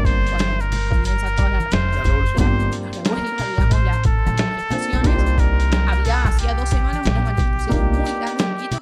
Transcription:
Already playing: G1 A#3 C4 D4 F4 A#4
0.05 C5, kick, closed hi-hat, maracas
0.27 closed hi-hat, maracas
0.39 snare, closed hi-hat, maracas
0.60 A#4, maracas
0.72 open hi-hat, low conga, maracas
0.92 kick, maracas
1.04 A#4, closed hi-hat, maracas
1.26 maracas
1.38 kick, closed hi-hat, maracas
1.60 high conga, maracas
1.71 F1 C5, snare, closed hi-hat, maracas
1.92 maracas
2.04 F#1, kick, closed hi-hat, low conga, maracas
2.26 maracas
2.36 G1 A#3 C4 D4 F4 C5, kick, closed hi-hat, maracas
2.40 G4
2.60 maracas
2.72 closed hi-hat, maracas
2.93 closed hi-hat, maracas
3.05 A#4, snare, closed hi-hat, maracas
3.26 maracas
3.38 open hi-hat, low conga, maracas
3.58 A1, kick, maracas
3.71 C5, kick, closed hi-hat, maracas
3.93 maracas
4.04 A4, kick, closed hi-hat, maracas
4.26 A#1, high conga, maracas
4.37 snare, closed hi-hat, maracas
4.59 maracas
4.71 A#3 C4 D4 F4 C5, closed hi-hat, low conga, maracas
4.92 B1, maracas
5.03 C2 A#3 D4 D#4 F4 C5, kick, closed hi-hat, maracas
5.07 G4
5.26 maracas
5.38 A#4, kick, closed hi-hat, maracas
5.60 closed hi-hat, maracas
5.72 snare, closed hi-hat, maracas
5.92 maracas
6.05 A4, open hi-hat, low conga, maracas
6.25 kick, maracas
6.37 G4, closed hi-hat, maracas
6.58 maracas
6.71 kick, closed hi-hat, maracas
6.93 high conga, maracas
7.03 A#1, closed hi-hat, maracas
7.07 snare
7.25 maracas
7.37 B1, kick, closed hi-hat, low conga, maracas
7.59 maracas
7.69 C2 A#3 D4 D#4 F4 G4, kick, closed hi-hat, maracas
7.93 maracas
8.05 closed hi-hat, maracas
8.26 closed hi-hat, maracas
8.38 snare, closed hi-hat, maracas
8.58 maracas
8.71 closed hi-hat, low conga, maracas

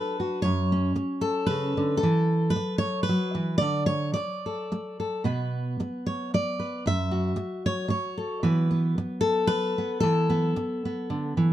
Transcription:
Already playing: D4 A4 B4
0.20 F#4
0.42 F#2 C#5
0.72 C#4
0.96 muted steel-string acoustic guitar stroke
1.21 A4
1.47 C#3 B4
1.77 D3
1.97 A4
2.03 E3
2.50 B4
2.56 muted steel-string acoustic guitar stroke
2.78 C#5
3.03 B4
3.09 F#3
3.35 E3
3.58 D3 D5
3.86 C#5
4.14 D5, muted steel-string acoustic guitar stroke
4.46 A4
4.72 muted steel-string acoustic guitar stroke
5.00 A4
5.24 B2 B3 B4
5.80 muted steel-string acoustic guitar stroke
6.06 C#5
6.34 D5, muted steel-string acoustic guitar stroke
6.59 B4
6.86 F#2 E5
7.11 F#4
7.36 muted steel-string acoustic guitar stroke
7.66 C#5
7.88 C#5, muted steel-string acoustic guitar stroke
8.18 A4
8.43 E3 B3 B4
8.71 B3
8.98 muted steel-string acoustic guitar stroke
9.21 A4
9.47 B4, muted steel-string acoustic guitar stroke
9.78 B3
10.00 E3 A4
10.30 B3
10.56 muted steel-string acoustic guitar stroke
10.85 B3
11.10 D3
11.37 E3

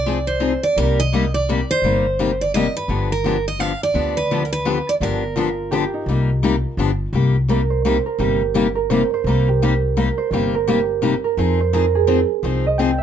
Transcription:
Already playing: C2 D5
0.06 F3 C4 D#4 G#4
0.27 C5
0.40 F3 C4 D#4 G#4
0.63 D5
0.77 C2 C3 G3 A#3 D#4 G4 A#4
1.00 D#5
1.13 C3 G3 A#3 D#4 G4
1.34 D5
1.49 C3 G3 A#3 D#4 G4
1.71 C5
1.82 G1 C3 G3 A#3 D#4 G4
2.19 C3 G3 A#3 D#4 G4
2.41 D5
2.54 C3 G3 A#3 D#4 G4 D#5
2.77 B4
2.88 G1 D3 F3 B3 D4 G4
3.12 A#4
3.24 D3 F3 B3 D4 G4
3.48 D#5
3.59 D3 F3 B3 D4 G4 F5
3.83 D5
3.94 D2 D3 F3 B3 D4 G4
4.17 B4
4.31 D3 F3 B3 D4 G4
4.45 A#4
4.53 B4
4.65 D3 F3 B3 D4 G4
4.89 D5
5.00 G1 D3 F3 B3 D4 G4 A#4
5.36 D3 F3 B3 D4 F4 G4
5.71 D3 F3 B3 D4 G4
5.94 D#4
6.06 C2 C3 G3 A#3 D#4 G4
6.43 C3 G3 A#3 D#4 G4
6.77 G1 D3 F3 B3 D4 G4
7.13 C2 C3 G3 A#3 D#4 G4
7.48 C3 G3 A#3 D#4 G4 A#4
7.70 C5
7.85 C3 G3 A#3 D#4 G4 C5
8.06 A#4
8.19 G1 C3 G3 A#3 D#4 G4
8.54 C3 G3 A#3 D#4 G4
8.75 A#4
8.90 C3 G3 A#3 D#4 G4 C5
9.14 C5
9.24 C2 C3 G3 A#3 A#4
9.28 D#4 G4
9.48 G4
9.62 C3 G3 A#3 D#4 G4
9.97 C3 G3 A#3 D#4 G4 A#4
10.18 C5
10.31 G1 C3 G3 A#3 D#4 G4 C5
10.55 A#4
10.67 C3 G3 A#3 D#4 G4
11.02 C3 G3 A#3 D#4 G4
11.24 A#4
11.37 F2 F3 C4 D#4 G#4 C5
11.61 C5
11.73 F3 C4 D#4 G#4 A#4
11.95 G#4
12.07 F3 C4 D#4 G#4
12.43 C2 F3 C4 D#4 G#4 C5
12.67 D#5
12.78 F3 C4 D#4 G#4 G5
12.98 E5

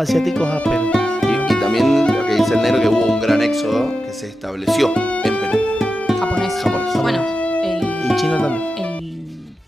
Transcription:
0.06 C4 C5
0.36 D4 D5
0.64 E4 E5
0.92 F#4 F#5
0.99 G5
1.06 F#5
1.21 G4 G5
1.49 F#4 F#5
1.77 E4 E5
2.06 F#4 F#5
2.12 G5
2.20 F#5
2.35 E4 E5
2.47 E4
2.55 E4
2.64 E4
2.69 E4
2.77 E4
2.84 E4
2.92 E4 E5
3.01 E4
3.08 E4
3.17 E5
3.23 D5
3.28 D4
3.65 C5
3.72 C4
4.66 E4 E5
4.95 F#4 F#5
5.24 G4 G5
5.52 A4 A5
5.81 G4 G5
6.03 G5
6.09 F#4 F#5
6.37 G4
6.66 F#4 F#5
6.95 E4 F5
7.11 E5
7.82 G4 G5
8.10 F#4
8.39 E4 E5
8.83 D5

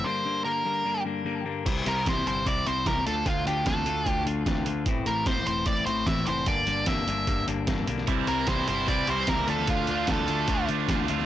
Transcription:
0.04 G2 D3 G3 A#3 D4 C5
0.25 G2 D3 G3 A#3 D4
0.45 G2 D3 G3 A#3 D4 A#4
0.65 G2 D3 G3 A#3 D4
0.85 G2 D3 G3 A#3 D4
1.05 G2 D3 G3 A#3 D4
1.25 G2 D3 G3 A#3 D4
1.45 G2 D3 G3 A#3 D4
1.65 C2 C3 G3 C4 E4, kick, closed hi-hat, crash
1.85 C2 C3 G3 C4 E4 A#4, closed hi-hat
2.06 C2 C3 G3 C4 E4 C5, kick, snare, closed hi-hat
2.26 G1 C3 G3 C4 E4 C5, closed hi-hat
2.46 C2 C3 G3 C4 E4 D5, kick, closed hi-hat
2.66 C2 C3 G3 C4 E4 C5, closed hi-hat
2.86 C2 C3 G3 C4 E4 A#4, kick, snare, closed hi-hat
3.06 D2 D3 A3 D4 F4 A4, closed hi-hat
3.26 D2 D3 A3 D4 F4, kick, closed hi-hat
3.46 D2 D3 A3 D4 F4 G4, closed hi-hat
3.66 D2 D3 A3 D4 F4 A4, kick, snare, closed hi-hat
3.85 D2 D3 A3 D4 F4, closed hi-hat
4.06 D2 D3 A3 D4 F4 G4, kick, closed hi-hat
4.25 D2 D3 A3 D4 F4, closed hi-hat
4.46 D2 D3 A3 D4 F4, kick, snare, closed hi-hat
4.65 D2 D3 A3 D4 F4, closed hi-hat
4.86 A1 A2 E3 A3 C4 E4, kick, closed hi-hat
5.06 A1 A2 E3 A3 C4 E4 A#4, closed hi-hat
5.26 A1 A2 E3 A3 C4 E4 C5, kick, snare, closed hi-hat
5.46 E1 A2 E3 A3 C4 E4 C5, closed hi-hat
5.66 A1 A2 E3 A3 C4 E4 D5, kick, closed hi-hat
5.86 A1 A2 E3 A3 C4 E4 C5, closed hi-hat
6.06 A1 A2 E3 A3 C4 E4 E5, kick, snare, closed hi-hat
6.26 F1 A2 E3 A3 C4 E4 C5, closed hi-hat
6.46 G1 G2 D3 G3 A#3 D4 D5, kick, closed hi-hat
6.67 G1 G2 D3 G3 A#3 D4, closed hi-hat
6.86 G1 G2 D3 G3 A#3 D4 E5, kick, snare, closed hi-hat
7.07 G1 G2 D3 G3 A#3 D4, closed hi-hat
7.27 G1 G2 D3 G3 A#3 D4, kick, closed hi-hat
7.47 G1 G2 D3 G3 A#3 D4, closed hi-hat
7.67 G1 G2 D3 G3 A#3 D4, kick, snare, closed hi-hat
7.87 B1 G2 D3 G3 A#3 D4, closed hi-hat
7.98 snare
8.07 C2 C3 E3 G3 C4 E4, kick, closed hi-hat
8.27 C2 C3 E3 G3 C4 E4 A#4, closed hi-hat
8.47 C2 C3 E3 G3 C4 E4 C5, kick, snare, closed hi-hat
8.68 G1 C3 E3 G3 C4 E4 C5, closed hi-hat
8.87 C2 C3 E3 G3 C4 E4 D5, kick, closed hi-hat
9.07 C2 C3 E3 G3 C4 E4 C5, closed hi-hat
9.27 C#2 C3 E3 G3 C4 E4 A#4, kick, snare, closed hi-hat
9.47 D2 D3 A3 D4 F4 A4, closed hi-hat
9.58 snare
9.67 D2 D3 A3 D4 F4, kick, closed hi-hat
9.87 D2 D3 A3 D4 F4, closed hi-hat
10.07 D2 D3 A3 D4 F4 A4, kick, snare, closed hi-hat
10.28 D2 D3 A3 D4 F4, closed hi-hat
10.48 D2 D3 A3 D4 F4, kick, closed hi-hat
10.68 D2 D3 A3 D4 F4, closed hi-hat
10.88 D2 D3 A3 D4 F4, kick, snare, closed hi-hat
11.08 D2 D3 A3 D4 F4, closed hi-hat
11.19 snare

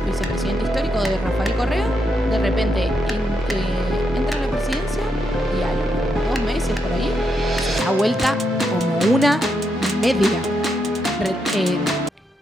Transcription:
Already playing: E1 E3 B3 D4 E4 G#4 B4
0.24 E5, finger snap
0.65 E5
1.05 finger snap
1.25 A1 C4 A4 C5
1.46 finger snap
1.54 A4
2.07 B4
2.89 E1 E3 B3 G#4 B4
3.09 finger snap
3.20 G#4
3.50 finger snap
3.91 G#4
4.32 finger snap
4.52 D1 D3 D4 F4 A4 D5
4.73 finger snap
4.81 A4
4.92 F5
5.34 C5
6.15 E1 E3 B3 E4 G#4 B4
6.30 G#4
6.36 finger snap
6.41 E5
6.77 finger snap
6.97 reverse cymbal
7.17 G#4
7.58 finger snap
7.78 A2 C3 E3 A3 C4 A4 C5, snare, closed hi-hat, riser
7.97 A4, closed hi-hat
8.20 snare, closed hi-hat
8.23 closed hi-hat
8.26 closed hi-hat
8.40 closed hi-hat
8.60 B3 B4, snare, closed hi-hat
8.81 closed hi-hat
9.01 snare, closed hi-hat
9.22 closed hi-hat
9.32 closed hi-hat
9.42 E2 G#3 B3 G#4, snare, closed hi-hat
9.53 G#4
9.62 closed hi-hat
9.83 snare, closed hi-hat
9.86 closed hi-hat
9.90 closed hi-hat
10.03 closed hi-hat
10.23 snare, closed hi-hat
10.44 G#3 G#4, closed hi-hat
10.64 snare, closed hi-hat
10.85 closed hi-hat
10.95 closed hi-hat
11.05 D2 D3 F3 A3 D4 F4 F5, snare, closed hi-hat
11.26 A4, closed hi-hat
11.46 snare, closed hi-hat
11.50 closed hi-hat
11.53 closed hi-hat
11.63 D5, closed hi-hat
11.87 E4 E5, snare, closed hi-hat

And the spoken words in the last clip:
vicepresidente histórico de Rafael Correa, de repente in- eh, entra a la presidencia y a los dos meses por ahí se da vuelta como una media. Re- eh,